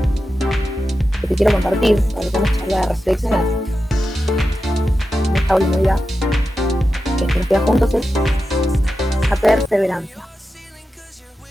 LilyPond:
<<
  \new Staff \with { instrumentName = "Analog polysynth" } { \time 4/4 \key d \minor \tempo 4 = 124 <c' d' e' g'>8 r16 <c' d' e' g'>4 r4 r16 <c' d' e' bes'>8 <a cis' e' a'>8~ | <a cis' e' a'>8 r16 <a cis' e' a'>4 r4 <a cis' e' a'>8. r8 | <a d' f' a'>8 r16 <a d' f' a'>8 r16 <a d' f' a'>8 r8 <a d' f' g'>8 r8 <a d' f' a'>16 r16 | <c' d' f' bes'>8 r16 <c' d' f' bes'>8 r16 <c' d' f' g'>8 r8 <c' d' f' bes'>8 r8 <d' e' g' c''>8~ |
<d' e' g' c''>8 r16 <d' e' g' c''>8 r16 <d' e' g' c''>8 r8 <d' e' g' c''>8 r8 <cis' e' a' cis''>8 | }
  \new Staff \with { instrumentName = "Sub bass" } { \clef bass \time 4/4 \key d \minor c,8 c,4 c,8. c,16 c,4 a,,8~ | a,,8 a,,4 a,,8. a,,16 a,,4 a,,8 | r8 d,4 d,4 d,4 d,8~ | d,8 bes,,4 bes,,4 bes,,4 c,8~ |
c,8 c,4 c,4 c,4 a,,8 | }
  \new DrumStaff \with { instrumentName = "Drums" } \drummode { \time 4/4 bd16 hh8 hh16 <hc bd>16 hh8 hh16 bd16 <hc hh>8 hh16 <hc bd>16 hh8 hh16 | bd16 hh16 hho16 hh16 <hc bd>16 hh16 hho16 hh16 r4 r4 | <cymc bd>16 hh16 hho16 hh16 <hc bd>16 hh16 hho16 hh16 bd16 <hc hh>16 hho16 hh16 <hc bd>16 hh16 hho16 hh16 | bd16 hh16 hho16 hh16 <hc bd>16 hh16 hho16 hh16 bd16 <hc hh>16 hho16 hh16 <hc bd>16 hh16 hho16 hh16 |
bd16 hh16 hho16 hh16 <hc bd>16 hh16 hho16 hh16 bd16 <hc hh>16 hho16 hh16 <hc bd>16 hh16 hho16 hh16 | }
>>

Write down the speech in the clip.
que te quiero compartir, para que podamos charlar, reflexionar en esta hora y media que, que nos queda juntos, es la perseverancia.